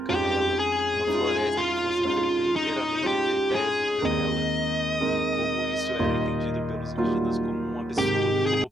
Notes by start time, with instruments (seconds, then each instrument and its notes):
Already playing: grand piano G#3 C4 F4 A#4 G5
0.09 grand piano F2 F3 G#3 C#4 D#4 F4, lead electric guitar G4
0.59 lead electric guitar G#4
1.07 grand piano G#3 C#4 D#4 E4
1.14 grand piano F4
1.57 lead electric guitar F4
2.05 grand piano G#3 C#4 D#4 F4
2.56 lead electric guitar D#4
3.03 grand piano G#3 C#4 D#4 F4, lead electric guitar G4
3.55 lead electric guitar G#4
4.02 grand piano D#2 D#3 G#3 C4 D#4 G#4, lead electric guitar D#5
5.01 grand piano G#3 C4 D#4 A#4
5.99 grand piano D#2 A#2 G3 A#3 D#4 F4
6.97 grand piano F#3 A#3 D#4 F4
7.04 grand piano G3
7.97 grand piano G#2 D#3 G#3 C4 D#4 G5, tonewheel organ C3 G#3 G5, lead electric guitar G4
8.46 lead electric guitar G#4